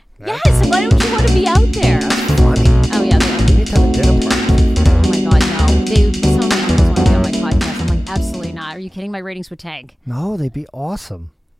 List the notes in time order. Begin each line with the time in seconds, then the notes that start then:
0.45 B1, kick, closed hi-hat
0.63 A3 C#4 D4 F4, closed hi-hat
0.71 F#4, closed hi-hat
0.91 A1, kick, closed hi-hat
1.00 B1, snare, clap, closed hi-hat
1.18 B1, closed hi-hat
1.27 A3 C#4 D4 F#4, closed hi-hat
1.46 closed hi-hat
1.55 kick, closed hi-hat
1.73 B1, closed hi-hat
1.82 B1 A3 C#4 D4 F#4, closed hi-hat
2.01 closed hi-hat
2.10 snare, clap, closed hi-hat
2.28 D2, closed hi-hat
2.37 B1 A3 C4 D#4 F#4, kick, closed hi-hat
2.56 A#1, closed hi-hat
2.65 B1, kick, closed hi-hat
2.84 closed hi-hat
2.92 A3 C4 D#4 F4, closed hi-hat
3.00 F#4
3.11 A1, kick, closed hi-hat
3.20 A1, snare, clap, closed hi-hat
3.39 A1, closed hi-hat
3.48 kick, closed hi-hat
3.66 closed hi-hat
3.75 A3 C4 D#4 F#4, kick, closed hi-hat
3.94 B1, closed hi-hat
4.03 B1 A3 C4 D#4 F#4, closed hi-hat
4.22 closed hi-hat
4.31 B1, snare, clap, closed hi-hat
4.48 B1 A3 C4 D#4 F#4, kick, closed hi-hat
4.58 kick, closed hi-hat
4.76 D#2, closed hi-hat
4.86 E2, kick, closed hi-hat
5.04 G3 B3 D4 F#4, closed hi-hat
5.13 closed hi-hat
5.31 B1, kick, closed hi-hat
5.41 D2, snare, clap, closed hi-hat
5.59 D2, closed hi-hat
5.68 G3 B3 D4 F#4, closed hi-hat
5.87 closed hi-hat
5.96 kick, closed hi-hat
6.14 D2, closed hi-hat
6.23 D2 G3 B3 D4 F#4, closed hi-hat
6.42 closed hi-hat
6.51 snare, clap, closed hi-hat
6.69 E2, closed hi-hat
6.78 E2, kick, closed hi-hat
6.96 F2 G3 B3 D4 F#4, closed hi-hat
7.05 F#2 G3 A#3 C#4 E4, kick, closed hi-hat
7.24 closed hi-hat
7.33 G3 A#3 C#4 E4, closed hi-hat
7.51 F#2, kick, closed hi-hat
7.61 E2, snare, clap, closed hi-hat
7.79 E2, closed hi-hat
7.88 kick, closed hi-hat
8.07 closed hi-hat
8.15 G3 A#3 C#4 E4, kick, closed hi-hat
8.34 E2, closed hi-hat
8.43 E2 G3 A#3 C#4 E4, closed hi-hat
8.61 snare, closed hi-hat
8.71 F#2, snare, closed hi-hat
8.89 F#2 G3 A#3 C#4 E4, closed hi-hat
8.98 snare, closed hi-hat
9.16 F2, snare, closed hi-hat